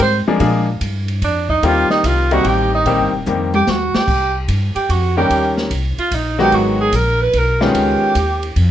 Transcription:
0.00 G#2 C5, kick, ride
0.27 F3 G#3 A#3 D4 G#4, muted upright bass stroke
0.40 A#2 F3 G#3 A#3 D4 G#4, kick, ride
0.81 G2, kick, hi-hat pedal, ride
1.08 ride
1.22 F2 D4, kick, ride
1.49 D#4, kick
1.63 D#2 D#3 G3 A#3 C4 F4 G4, kick, ride
1.90 D#4, muted upright bass stroke, snare
2.04 C2 F4, kick, hi-hat pedal, ride
2.31 D#3 G3 A#3 C4 D#4 F#4, ride
2.44 A1 G4, kick, ride
2.75 D#4
2.85 A#1 D#3 G3 A#3 C4 G4, kick, ride
2.99 G1
3.13 D#1
3.26 F2 D#3 G3 A#3 C4 G4, hi-hat pedal, high tom
3.54 G4, high tom
3.67 D#2 F#4, snare, hi-hat pedal
3.95 G4, muted upright bass stroke, snare
4.08 C2, kick, crash
4.48 G2, kick, hi-hat pedal, ride
4.76 G4, muted upright bass stroke, ride
4.89 F2 F#4, kick, ride
5.17 D#3 G3 A#3 C#4 G4
5.30 D#2, kick, ride
5.58 snare
5.71 C2, kick, ride
5.98 F4, muted upright bass stroke, ride
6.11 A#1 D#4, kick, hi-hat pedal, ride
6.39 D#3 F#3 G#3 B3 F#4 G4, snare
6.52 G#1 F#4, kick, ride
6.81 G#4
6.92 A#1 A#4, kick, hi-hat pedal, ride
7.21 B4
7.33 B1, kick, ride
7.38 A#4
7.61 D#3 G#3 B3 C#4 F4 G4, snare
7.75 C#2, kick, ride
8.02 muted upright bass stroke
8.15 D#2, kick, hi-hat pedal, ride
8.43 ride
8.56 F2, kick, ride

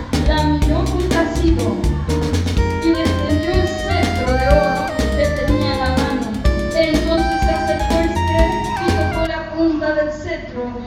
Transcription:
0.13 D#2 A#3 D4 D#4 G4, snare, hi-hat pedal, ride
0.26 kick
0.37 D#2, hi-hat pedal, ride
0.62 C2 A#3 D4 D#4 G4, kick, hi-hat pedal, ride
0.86 hi-hat pedal, ride
1.00 snare, ride
1.10 A#3 D4 D#4 G4, snare, hi-hat pedal, ride
1.35 C2, hi-hat pedal, ride
1.48 G2, kick
1.59 A#3 D4 D#4 F4, hi-hat pedal, ride
1.84 D2, kick, hi-hat pedal, ride
2.07 D#2 A#3 D4 D#4 A#4, snare, hi-hat pedal
2.22 snare
2.31 F2, snare, hi-hat pedal
2.46 snare
2.56 F2 G#3 C4 D#4 G4 A#4, kick, ride
2.70 ride
2.81 hi-hat pedal
2.93 C5, muted fretless electric bass stroke, ride
3.05 F2 G#3 C4 D#4 G4, snare, ride
3.18 ride
3.29 F2 D#5, hi-hat pedal
3.43 muted fretless electric bass stroke, ride
3.53 F2 G#3 C4 D#4 G4, kick, ride
3.67 ride
3.78 muted fretless electric bass stroke, hi-hat pedal
3.90 F2 F5, ride
4.02 G#3 C4 D#4 G4, snare, ride
4.15 snare, ride
4.26 C2 G5, hi-hat pedal
4.39 ride
4.50 F3 G#3 C4 D#4 G#4, kick, ride
4.63 ride
4.75 hi-hat pedal
4.87 D#5, muted fretless electric bass stroke, ride
4.98 C2 G#3 C4 D#4 A#4, snare, ride
5.12 ride
5.23 D#2 D5, hi-hat pedal
5.36 ride
5.47 G#2 G#3 C4 D#4 F4 C5, kick, ride
5.61 ride
5.72 muted fretless electric bass stroke, hi-hat pedal
5.85 D#2, ride
5.96 G#3 C4 D#4 A#4, snare, ride
6.10 ride
6.21 hi-hat pedal
6.33 muted fretless electric bass stroke, ride
6.44 A#1 G#3 C4 D#4 F4 D5, kick, ride
6.59 ride
6.70 hi-hat pedal
6.82 D#5, muted fretless electric bass stroke, ride
6.93 A#1 G#3 C4 D#4 F4, snare, ride
7.07 ride
7.17 A#1 G5, hi-hat pedal
7.31 ride
7.42 A#1 G#3 C4 D#4 F4, kick, ride
7.55 ride
7.67 muted fretless electric bass stroke, hi-hat pedal
7.79 A#1 G#5, snare, ride
7.90 G#3 C4 D#4 F4, snare, ride
8.03 ride
8.15 F2 A#5, hi-hat pedal
8.27 ride
8.38 A#2 G#3 C4 D#4 G#4, kick, ride
8.52 ride
8.63 hi-hat pedal
8.76 G5, muted fretless electric bass stroke, ride
8.87 F2 G#3 C4 D#4 G#4, snare, ride
9.01 ride
9.12 G#1 F5, hi-hat pedal

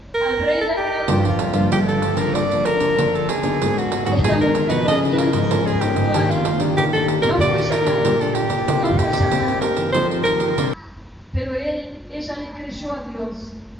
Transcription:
0.14 A#4
0.61 A4
0.77 G4
1.08 G2 F3 A#3 D4, pandeiro
1.25 F4, pandeiro
1.39 pandeiro
1.53 G2 F3 A#3 D4 F4, pandeiro
1.71 D3 G3 G4, pandeiro
1.88 A4, pandeiro
2.02 F3 A#3 D4, pandeiro
2.17 D3 A#4, pandeiro
2.34 G2 D5, pandeiro
2.51 F3 A#3 D4, pandeiro
2.65 A#4, pandeiro
2.80 D3, pandeiro
2.98 D3 F3 A#3 D4, pandeiro
3.15 A4, pandeiro
3.29 G#4, pandeiro
3.43 D3 F#3 B3 D#4, pandeiro
3.62 G#2, pandeiro
3.78 F#4, pandeiro
3.92 pandeiro
4.06 G#2 F#3 B3 D#4 F#4, pandeiro
4.24 D#3 G#3 G#4, pandeiro
4.41 F#3 B3 D#4 A#4, pandeiro
4.55 pandeiro
4.69 B2 F3 B3 D#4 B4, pandeiro
4.88 C#3 D#5, pandeiro
5.05 pandeiro
5.13 B4
5.18 A#4, pandeiro
5.33 G#2 F3 B3 D#4, pandeiro
5.51 G#2, pandeiro
5.66 G#4, pandeiro
5.80 F3 B3 D#4 G4, pandeiro
5.96 G#2, pandeiro
6.14 D#3 A#3 D4 G4, pandeiro
6.31 F4, pandeiro
6.45 pandeiro
6.60 D#3 A#3 D4 G4, pandeiro
6.77 A#2 D#3 G4, pandeiro
6.93 A#3 D4 G4 A4, pandeiro
7.08 pandeiro
7.22 A#2 A#4, pandeiro
7.40 D#3 A#3 D4 G4 D5, pandeiro
7.58 pandeiro
7.71 A#4, pandeiro
7.86 A#2 A#3 D4 G4, pandeiro
8.05 A#2, pandeiro
8.21 A#3 D4 G4 A4, pandeiro
8.34 G4, pandeiro
8.49 A#2, pandeiro
8.68 C3 A#3 D#4 G4, pandeiro
8.84 F4, pandeiro
8.98 G4, pandeiro
9.13 C3 A#3 D#4 G4, pandeiro
9.30 G2 C4, pandeiro
9.48 pandeiro
9.61 A#3 D#4 G4 A#4, pandeiro
9.77 E3, pandeiro
9.92 F3 C4 D#4 A4 C5, pandeiro
10.11 C4 D#4 A4, pandeiro
10.23 D#3 A#4, pandeiro
10.40 pandeiro
10.57 C3 D3 C4 A4, pandeiro

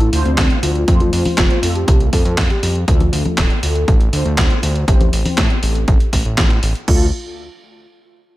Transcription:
0.00 E4, closed hi-hat
0.13 D2 A3 D4 F4 C5, open hi-hat
0.25 D2 C4, closed hi-hat
0.38 D2, kick, snare, clap, closed hi-hat
0.50 closed hi-hat
0.63 D2 F4, open hi-hat
0.75 closed hi-hat
0.88 F2 A3 C4 F4 C5, kick, closed hi-hat
1.00 F4, closed hi-hat, high conga
1.13 F2, open hi-hat
1.25 open hi-hat, high conga
1.38 F1 F4, kick, snare, clap, closed hi-hat
1.50 closed hi-hat
1.63 F2 A3 C4 F4 A4, open hi-hat
1.75 G4, closed hi-hat
1.88 C2, kick, closed hi-hat
2.00 closed hi-hat
2.13 F2 A4, kick, open hi-hat
2.25 F2, closed hi-hat
2.38 F2, kick, snare, clap, closed hi-hat
2.50 G4, snare, closed hi-hat
2.63 F2, open hi-hat
2.75 closed hi-hat
2.88 D2 A3 D4 F4 A4, kick, closed hi-hat
3.00 closed hi-hat, high conga
3.13 D2, open hi-hat
3.25 closed hi-hat, high conga
3.38 D1, kick, snare, clap, closed hi-hat
3.50 closed hi-hat
3.63 D2 A3 D4 F4 A4, open hi-hat
3.75 closed hi-hat
3.88 A1, kick, closed hi-hat
4.01 closed hi-hat
4.13 D2 A3 D4 F4 C5, open hi-hat
4.25 D2, closed hi-hat
4.38 D2, kick, snare, clap, closed hi-hat
4.50 closed hi-hat
4.63 D2, open hi-hat
4.76 closed hi-hat
4.88 A1 C4 E4 G4 C5, kick, closed hi-hat
5.01 closed hi-hat, high conga
5.13 A1, open hi-hat
5.25 open hi-hat, high conga
5.38 A2, kick, snare, clap, closed hi-hat
5.50 closed hi-hat
5.63 A1 C4 E4 G4 A4, open hi-hat
5.75 closed hi-hat
5.88 A1, kick, closed hi-hat
6.00 closed hi-hat
6.13 A1, kick, open hi-hat
6.25 A1, closed hi-hat
6.38 A1, kick, snare, clap, closed hi-hat
6.50 snare, closed hi-hat
6.63 A1, open hi-hat
6.75 closed hi-hat
6.88 D2 A3 D4 F4 A4, kick, crash

